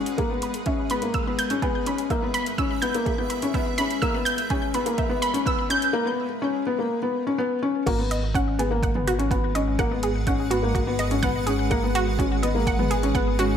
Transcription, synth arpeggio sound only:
0.19 0.25 G#4 medium
0.43 0.49 B5 medium
0.67 0.71 E5 medium
0.91 0.95 B5 loud
1.14 1.21 E6 medium
1.39 1.45 G6 loud
1.62 1.69 G#4 medium
1.87 1.93 B5 medium
2.11 2.15 E5 medium
2.34 2.38 B5 loud
2.58 2.65 E6 loud
2.82 2.89 G6 loud
3.06 3.13 G#4 medium
3.30 3.37 B5 medium
3.54 3.58 E5 medium
3.78 3.82 B5 loud
4.02 4.09 E6 loud
4.25 4.33 G6 loud
4.50 4.57 G#4 medium
4.74 4.81 B5 medium
4.98 5.02 E5 medium
5.22 5.26 B5 loud
5.47 5.53 E6 loud
5.70 5.77 G6 loud
7.87 7.93 F#4 medium
8.11 8.17 D#5 medium
8.35 8.45 F#5 loud
8.59 8.66 G#4 medium
8.83 8.89 F#5 medium
9.07 9.14 F#4 loud
9.31 9.37 F#4 medium
9.55 9.61 D#5 medium
9.79 9.89 F#5 loud
10.03 10.10 G#4 medium
10.27 10.34 F#5 medium
10.51 10.57 F#4 loud
10.75 10.81 F#4 medium
10.99 11.05 D#5 medium
11.23 11.32 F#5 loud
11.47 11.53 G#4 medium
11.71 11.77 F#5 medium
11.95 12.01 F#4 loud
12.19 12.26 F#4 medium
12.43 12.49 D#5 medium
12.67 12.77 F#5 loud
12.91 12.97 G#4 medium
13.15 13.21 F#5 medium
13.39 13.45 F#4 loud

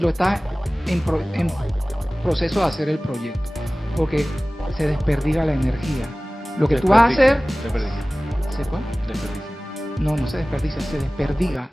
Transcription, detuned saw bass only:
0.24 0.44 A#1 loud
0.66 1.06 D2 loud
2.11 2.54 A1 loud
2.54 2.71 G#1 loud
3.56 3.75 A#1 loud
3.76 4.19 A1 loud
4.19 4.37 G#1 loud
5.42 6.02 A1 loud
6.87 7.06 A#1 loud
7.07 7.26 G1 loud
7.28 7.68 D2 loud
7.90 8.09 G1 loud
8.11 8.30 D2 loud
8.73 9.16 A1 loud
9.16 9.33 G#1 loud
10.18 10.37 A#1 loud
10.38 10.99 A1 loud

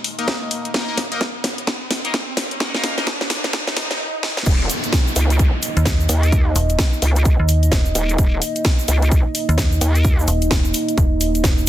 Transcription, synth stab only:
0.19 0.72 A#3 medium
0.19 0.72 D#4 medium
0.19 0.72 A#4 medium
0.19 0.72 D#5 medium
0.74 0.86 A#3 medium
0.74 0.86 D#4 medium
0.74 0.86 A#4 medium
0.74 0.86 D#5 loud
0.88 0.98 A#3 medium
0.88 0.98 D#4 medium
0.88 0.98 A#4 medium
0.88 0.98 D#5 medium
1.12 1.22 A#3 medium
1.12 1.22 D#4 medium
1.12 1.22 A#4 medium
1.12 1.22 D#5 medium
2.05 2.15 A#3 medium
2.05 2.15 D#4 medium
2.05 2.15 A#4 medium
2.05 2.15 D#5 medium
2.60 2.72 A#3 medium
2.60 2.72 D#4 medium
2.60 2.72 A#4 medium
2.60 2.72 F#5 medium
2.74 2.93 A#3 medium
2.74 2.93 D#4 medium
2.74 2.93 A#4 medium
2.74 2.93 F5 medium
2.98 3.08 A#3 medium
2.98 3.08 D#4 medium
2.98 3.08 A#4 medium
2.98 3.08 D#5 medium

